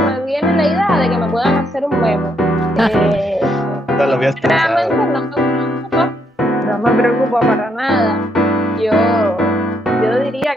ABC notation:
X:1
M:4/4
L:1/16
Q:1/4=161
K:G
V:1 name="Grand piano"
z4 [F,,A,CE]4 z [=F,,A,C_EG]4 z2 [F,,A,CEG] | z4 [E,,G,B,DF]4 z [E,,G,B,DF]4 z2 [E,,G,B,DF] | z4 [^C,^G,B,^E=G]4 z [C,^G,B,E=G]4 z2 [C,^G,B,E=G] | z4 [C,B,DEG]4 z [C,B,DEG]4 z2 [C,B,DEG] |
z4 [D,A,B,CEF]4 z [D,A,B,CEF]4 z2 [D,A,B,CEF] | z4 [G,,A,B,DE]4 z [G,,A,B,DE]4 z2 [G,,A,B,DE]- | [G,,A,B,DE]2 z2 [G,,A,B,DE]4 z [B,,A,C^DF]4 z3 |]